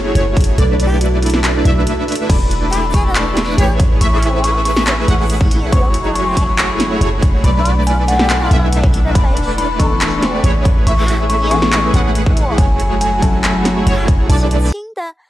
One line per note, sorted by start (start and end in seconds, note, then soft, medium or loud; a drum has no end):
0.00 0.13 F#1 loud
0.00 0.13 A3 medium
0.00 0.13 E4 medium
0.00 0.13 F#4 medium
0.00 0.13 G#4 medium
0.00 0.50 A4 loud
0.00 0.13 C#5 medium
0.15 0.56 F#1 loud
0.15 0.56 A3 medium
0.15 0.56 E4 medium
0.15 0.56 F#4 medium
0.15 0.56 G#4 medium
0.15 0.56 C#5 loud
0.15 closed hi-hat medium
0.37 kick loud
0.37 closed hi-hat soft
0.40 closed hi-hat medium
0.44 closed hi-hat medium
0.58 1.63 B1 loud
0.58 1.63 A3 loud
0.58 1.63 D4 medium
0.58 1.63 E4 medium
0.58 0.87 A4 loud
0.58 1.63 B4 medium
0.58 1.63 D5 loud
0.58 closed hi-hat medium
0.80 closed hi-hat medium
1.01 1.16 F#4 medium
1.01 closed hi-hat medium
1.22 2.21 E4 loud
1.22 closed hi-hat medium
1.26 closed hi-hat medium
1.30 closed hi-hat medium
1.34 snare medium
1.44 clap loud
1.44 closed hi-hat medium
1.65 1.87 B1 loud
1.65 2.27 A3 loud
1.65 2.27 D4 medium
1.65 2.27 E4 medium
1.65 2.27 B4 medium
1.65 2.27 E5 loud
1.65 closed hi-hat medium
1.87 closed hi-hat medium
2.08 closed hi-hat medium
2.08 open hi-hat medium
2.15 closed hi-hat medium
2.30 3.56 E1 loud
2.30 3.78 E3 medium
2.30 3.56 A3 medium
2.30 3.56 D4 medium
2.30 3.78 D4 medium
2.30 3.56 E4 medium
2.30 3.78 A4 medium
2.30 3.56 B4 medium
2.30 3.56 D5 medium
2.30 2.59 B5 loud
2.30 kick loud
2.30 closed hi-hat medium
2.30 crash loud
2.51 closed hi-hat medium
2.73 2.87 B5 medium
2.73 closed hi-hat medium
2.94 3.93 C#6 loud
2.94 kick medium
2.94 closed hi-hat medium
3.15 clap loud
3.15 closed hi-hat medium
3.37 snare medium
3.37 closed hi-hat medium
3.58 3.99 A1 loud
3.58 3.99 A3 medium
3.58 3.99 E4 medium
3.58 3.99 G#4 medium
3.58 3.99 B4 medium
3.58 3.99 C#5 loud
3.58 closed hi-hat medium
3.80 5.71 A3 medium
3.80 5.71 C#4 medium
3.80 5.71 G#4 medium
3.80 kick loud
3.80 closed hi-hat medium
4.01 5.06 A1 loud
4.01 5.06 A3 medium
4.01 5.06 E4 medium
4.01 5.06 G#4 medium
4.01 5.06 B4 medium
4.01 5.06 E5 loud
4.01 4.30 C#6 loud
4.01 closed hi-hat medium
4.23 closed hi-hat medium
4.44 4.59 C#6 medium
4.44 closed hi-hat medium
4.65 5.64 C#6 loud
4.65 closed hi-hat medium
4.76 snare medium
4.87 clap loud
4.87 closed hi-hat medium
5.08 5.74 A1 loud
5.08 5.70 A3 loud
5.08 5.70 E4 medium
5.08 5.70 G#4 medium
5.08 5.70 B4 medium
5.08 5.70 F#5 loud
5.08 closed hi-hat medium
5.30 closed hi-hat medium
5.41 kick loud
5.51 closed hi-hat medium
5.72 6.99 F#1 medium
5.72 7.42 F#3 medium
5.72 6.99 A3 medium
5.72 7.42 A3 medium
5.72 6.99 E4 medium
5.72 7.42 E4 medium
5.72 6.99 F#4 medium
5.72 7.42 G#4 medium
5.72 6.99 C#5 medium
5.72 6.01 C#6 loud
5.72 kick loud
5.72 closed hi-hat medium
5.94 closed hi-hat medium
6.15 6.30 C#6 medium
6.15 closed hi-hat medium
6.37 7.36 C#6 loud
6.37 kick medium
6.37 closed hi-hat medium
6.58 clap loud
6.58 closed hi-hat medium
6.80 snare medium
6.80 closed hi-hat medium
7.01 7.42 F#1 loud
7.01 7.41 A3 medium
7.01 7.41 E4 medium
7.01 7.41 F#4 medium
7.01 7.41 G#4 medium
7.01 7.41 C#5 loud
7.01 closed hi-hat medium
7.22 kick loud
7.22 closed hi-hat medium
7.44 8.49 B1 loud
7.44 8.49 A3 loud
7.44 9.14 A3 medium
7.44 9.14 B3 medium
7.44 10.62 D4 medium
7.44 8.49 D4 medium
7.44 8.49 E4 medium
7.44 8.49 B4 medium
7.44 8.49 D5 loud
7.44 7.73 B5 loud
7.44 closed hi-hat medium
7.65 closed hi-hat medium
7.87 8.01 G#5 medium
7.87 closed hi-hat medium
8.08 9.07 F#5 loud
8.08 closed hi-hat medium
8.19 snare medium
8.30 clap loud
8.30 closed hi-hat medium
8.51 9.17 B1 loud
8.51 9.13 A3 loud
8.51 9.13 D4 medium
8.51 9.13 E4 medium
8.51 9.13 B4 medium
8.51 9.13 E5 loud
8.51 closed hi-hat medium
8.73 closed hi-hat medium
8.84 kick loud
8.94 closed hi-hat medium
9.15 10.42 E1 medium
9.15 10.64 E3 medium
9.15 10.41 A3 medium
9.15 10.41 E4 medium
9.15 10.64 A4 medium
9.15 10.41 D5 medium
9.15 9.44 B5 loud
9.15 kick loud
9.15 closed hi-hat medium
9.37 closed hi-hat medium
9.58 9.73 B5 medium
9.58 closed hi-hat medium
9.79 10.19 E3 medium
9.79 10.20 A3 medium
9.79 10.20 B3 medium
9.79 10.20 D4 medium
9.79 10.20 A4 medium
9.79 10.78 C#6 loud
9.79 kick medium
9.79 closed hi-hat medium
10.01 clap loud
10.01 closed hi-hat medium
10.22 snare medium
10.22 closed hi-hat medium
10.44 10.85 A1 loud
10.44 10.84 A3 medium
10.44 10.84 E4 medium
10.44 10.84 G#4 medium
10.44 10.84 B4 medium
10.44 10.84 C#5 loud
10.44 closed hi-hat medium
10.65 12.56 A3 medium
10.65 12.56 C#4 medium
10.65 12.56 G#4 medium
10.65 kick loud
10.65 closed hi-hat medium
10.87 11.92 A1 loud
10.87 11.91 A3 loud
10.87 11.91 E4 medium
10.87 11.91 G#4 medium
10.87 11.91 B4 medium
10.87 11.91 E5 loud
10.87 11.16 C#6 loud
10.87 closed hi-hat medium
11.08 closed hi-hat medium
11.30 11.44 C#6 medium
11.30 closed hi-hat medium
11.50 11.91 E3 medium
11.50 11.91 A3 medium
11.50 11.91 B3 medium
11.50 11.92 C#4 medium
11.50 11.92 G#4 medium
11.50 12.50 C#6 loud
11.50 closed hi-hat medium
11.62 snare medium
11.72 clap loud
11.72 closed hi-hat medium
11.94 12.56 A1 loud
11.94 12.56 A3 medium
11.94 12.56 E4 medium
11.94 12.56 G#4 medium
11.94 12.56 B4 medium
11.94 12.56 F#5 loud
11.94 closed hi-hat medium
12.15 closed hi-hat medium
12.26 kick loud
12.37 closed hi-hat medium
12.58 13.85 F#1 medium
12.58 14.28 F#3 medium
12.58 13.84 A3 medium
12.58 14.28 A3 medium
12.58 13.84 E4 medium
12.58 14.28 E4 medium
12.58 13.84 F#4 medium
12.58 14.28 F#4 medium
12.58 13.84 G#4 medium
12.58 13.84 C#5 medium
12.58 12.87 G#5 loud
12.58 kick loud
12.58 closed hi-hat medium
12.80 closed hi-hat medium
13.01 13.16 G#5 medium
13.01 closed hi-hat medium
13.22 13.62 F#3 medium
13.22 13.63 A3 medium
13.22 13.63 C#4 medium
13.22 13.63 E4 medium
13.22 13.63 F#4 medium
13.22 14.21 A5 loud
13.22 kick medium
13.22 closed hi-hat medium
13.44 clap loud
13.44 closed hi-hat medium
13.65 snare medium
13.65 closed hi-hat medium
13.87 14.27 F#1 loud
13.87 14.27 A3 medium
13.87 14.27 E4 medium
13.87 14.27 F#4 medium
13.87 14.27 G#4 medium
13.87 14.27 C#5 loud
13.87 closed hi-hat medium
14.08 kick loud
14.08 closed hi-hat medium
14.29 14.72 B1 loud
14.29 14.72 D3 medium
14.29 14.72 A3 medium
14.29 14.72 B3 medium
14.29 14.72 D4 medium
14.29 14.72 E4 medium
14.29 14.72 B4 medium
14.29 14.72 D5 loud
14.29 14.58 A5 loud
14.29 closed hi-hat medium
14.51 closed hi-hat medium